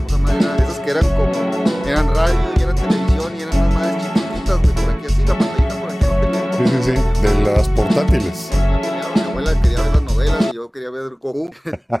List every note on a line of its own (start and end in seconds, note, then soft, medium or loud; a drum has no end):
0.00 0.98 E3 medium
0.00 0.96 A3 medium
0.00 0.96 F#4 loud
0.08 0.32 F#1 loud
0.08 closed hi-hat medium
0.26 0.96 F#3 loud
0.26 0.96 C#4 loud
0.26 0.97 G#4 medium
0.26 0.97 A4 loud
0.26 0.97 E5 loud
0.26 closed hi-hat medium
0.40 snare loud
0.58 kick loud
0.58 closed hi-hat soft
0.70 closed hi-hat medium
0.89 closed hi-hat medium
1.00 1.25 F#1 loud
1.00 5.96 E3 medium
1.00 2.48 F#3 loud
1.00 10.51 A3 medium
1.00 2.48 C#4 loud
1.00 10.51 F#4 loud
1.00 2.49 F#4 loud
1.00 2.49 A4 loud
1.00 1.61 C#5 loud
1.00 kick loud
1.00 closed hi-hat medium
1.04 2.49 E5 loud
1.33 1.49 C#3 medium
1.33 1.49 A3 medium
1.33 1.49 E4 loud
1.33 closed hi-hat medium
1.52 closed hi-hat soft
1.65 1.92 B4 medium
1.65 snare loud
1.83 1.88 E1 medium
1.83 closed hi-hat soft
1.95 2.43 E1 loud
1.95 2.23 A4 medium
1.95 closed hi-hat medium
2.15 closed hi-hat medium
2.26 2.70 C#3 medium
2.26 2.70 A3 loud
2.26 2.70 E4 loud
2.26 2.74 F#4 medium
2.26 closed hi-hat loud
2.56 2.81 F#1 loud
2.56 kick loud
2.56 closed hi-hat medium
2.76 3.33 F#3 loud
2.76 3.34 C#4 loud
2.76 2.87 F#4 medium
2.76 3.34 F#4 loud
2.76 3.34 A4 medium
2.76 3.34 E5 loud
2.76 closed hi-hat medium
2.88 3.16 A4 medium
2.88 snare loud
3.08 kick loud
3.08 closed hi-hat soft
3.20 snare soft
3.20 closed hi-hat medium
3.39 closed hi-hat medium
3.50 3.75 F#1 loud
3.50 4.97 F#3 loud
3.50 4.97 C#4 loud
3.50 4.98 G#4 loud
3.50 4.98 A4 loud
3.50 4.98 E5 loud
3.50 closed hi-hat loud
3.71 closed hi-hat soft
3.83 3.99 C#3 medium
3.83 3.99 A3 medium
3.83 3.99 E4 loud
3.83 closed hi-hat medium
4.02 closed hi-hat medium
4.15 snare loud
4.33 4.38 E1 medium
4.33 snare soft
4.45 4.93 E1 medium
4.45 closed hi-hat medium
4.64 kick loud
4.64 closed hi-hat medium
4.76 4.96 C#3 loud
4.76 4.96 A3 loud
4.76 4.96 E4 loud
4.76 closed hi-hat loud
5.08 5.32 F#1 loud
5.08 closed hi-hat medium
5.26 5.96 F#3 loud
5.26 5.96 C#4 loud
5.26 5.97 G#4 medium
5.26 5.97 A4 loud
5.26 5.97 E5 loud
5.26 closed hi-hat medium
5.40 snare loud
5.58 kick loud
5.70 closed hi-hat medium
5.89 closed hi-hat medium
6.01 6.25 F#1 loud
6.01 10.51 E3 medium
6.01 7.48 F#3 loud
6.01 7.48 C#4 loud
6.01 7.48 F#4 loud
6.01 7.49 A4 loud
6.01 6.61 C#5 loud
6.01 7.49 E5 loud
6.01 kick loud
6.01 closed hi-hat loud
6.32 6.48 C#3 medium
6.32 6.48 A3 medium
6.32 6.48 E4 medium
6.32 closed hi-hat medium
6.52 closed hi-hat medium
6.64 6.92 B4 medium
6.64 snare loud
6.83 6.88 E1 medium
6.83 closed hi-hat soft
6.95 7.43 E1 medium
6.95 7.23 A4 medium
6.95 closed hi-hat medium
7.14 closed hi-hat medium
7.25 7.45 C#3 loud
7.25 7.45 A3 loud
7.25 7.45 E4 loud
7.25 7.73 F#4 medium
7.25 closed hi-hat loud
7.45 closed hi-hat soft
7.56 7.81 F#1 loud
7.56 kick loud
7.56 closed hi-hat medium
7.76 8.33 F#3 loud
7.76 8.34 C#4 loud
7.76 7.88 F#4 medium
7.76 8.34 F#4 loud
7.76 8.34 A4 medium
7.76 8.34 E5 loud
7.76 closed hi-hat medium
7.89 8.17 A4 medium
7.89 snare loud
8.08 kick loud
8.08 closed hi-hat soft
8.20 snare soft
8.20 closed hi-hat medium
8.39 closed hi-hat medium
8.50 8.75 F#1 loud
8.50 9.97 F#3 loud
8.50 9.97 C#4 loud
8.50 9.98 G#4 loud
8.50 9.98 A4 loud
8.50 9.98 E5 loud
8.50 closed hi-hat medium
8.83 8.99 C#3 medium
8.83 8.99 A3 medium
8.83 8.99 E4 loud
8.83 closed hi-hat medium
9.02 closed hi-hat medium
9.15 snare loud
9.33 9.38 E1 soft
9.45 9.93 E1 loud
9.45 closed hi-hat medium
9.64 kick loud
9.64 closed hi-hat medium
9.76 9.97 C#3 loud
9.76 9.97 A3 loud
9.76 9.97 E4 loud
9.76 closed hi-hat loud
9.94 kick medium
9.94 closed hi-hat soft
10.08 10.32 F#1 loud
10.08 closed hi-hat medium
10.26 10.51 F#3 loud
10.26 10.51 C#4 loud
10.26 10.51 G#4 medium
10.26 10.51 A4 loud
10.26 10.51 E5 loud
10.26 closed hi-hat medium
10.40 snare loud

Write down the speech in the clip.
Por esa madre era de esas que eran como. Eran radio y eran televisión y eran unas madres chiquititas, güey. Por aquí así, la pantallita por aquí, no te miento. Sí, sí, sí. De las portátiles. Bueno, la peleaba. Mi abuela quería ver las novelas y yo quería ver Goku.